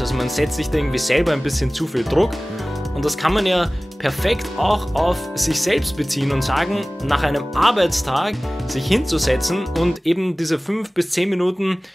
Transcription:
Already playing: F#1 A3 D4 F#4 B4 F#5 A5
0.10 kick, snare, closed hi-hat
0.20 D5, snare, closed hi-hat
0.37 B2, kick
0.47 kick, closed hi-hat
0.63 G#1, closed hi-hat
0.73 A1 A3 E4 G4 B4, kick, closed hi-hat
0.81 C5
1.00 closed hi-hat
1.17 A1, closed hi-hat
1.27 snare, closed hi-hat
1.44 C2
1.53 C2, kick, closed hi-hat
1.70 closed hi-hat
1.80 closed hi-hat
1.97 E2, snare
2.06 E2 A3 E4 G4 D5, kick, closed hi-hat
2.23 kick, closed hi-hat
2.33 snare, closed hi-hat
2.50 A2
2.59 G1 G3 D4 F#4 A#4, closed hi-hat
2.67 B4
2.75 closed hi-hat
2.85 kick, closed hi-hat
3.12 closed hi-hat
3.29 G1, closed hi-hat
3.38 snare, closed hi-hat
3.56 G1
3.65 G1, kick, closed hi-hat
3.82 closed hi-hat
3.91 closed hi-hat
4.08 D2, snare
4.18 D2 G3 D4 F#4 B4, kick, closed hi-hat
4.35 kick, closed hi-hat
4.44 snare, closed hi-hat
4.62 G2, kick
4.71 kick, closed hi-hat
4.88 G#1, closed hi-hat
4.97 A1 G3 D4 E4 C5, kick, closed hi-hat
5.24 closed hi-hat
5.41 A1, closed hi-hat
5.51 snare, closed hi-hat
5.68 D2
5.77 D2, kick, closed hi-hat
5.95 closed hi-hat
6.04 closed hi-hat
6.20 A2, snare
6.30 A2 G3 D4 E4 C5, kick, closed hi-hat
6.47 kick, closed hi-hat
6.57 snare, closed hi-hat
6.73 A2
6.83 closed hi-hat
7.00 A#1, closed hi-hat
7.09 B1 A3 D4 F#4 B4, kick, closed hi-hat
7.36 closed hi-hat
7.53 B1, closed hi-hat
7.62 snare, closed hi-hat
7.80 D2
7.90 D2, kick, closed hi-hat
8.06 closed hi-hat
8.16 closed hi-hat
8.33 B2, snare
8.43 A3 D4 F#4 A4, kick, closed hi-hat
8.60 B2, kick, snare, closed hi-hat
8.69 snare, closed hi-hat
8.86 B2, kick
8.96 kick, closed hi-hat
9.13 A#1, closed hi-hat
9.22 B1 A3 D4 F#4 B4, kick, closed hi-hat
9.49 closed hi-hat
9.66 D2, closed hi-hat
9.76 B1, snare, closed hi-hat

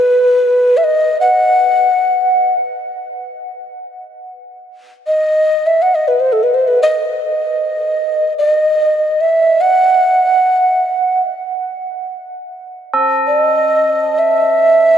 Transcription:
Already playing: B4
0.77 E5
0.84 D#5
1.21 F#5
5.07 D#5
5.67 E5
5.82 F#5
5.95 D#5
6.08 B4
6.20 C5
6.33 A4
6.43 B4
6.54 C5
6.68 B4
6.82 D#5
8.38 D#5
9.21 E5
9.61 F#5
12.94 A4
13.27 D#5
14.19 E5

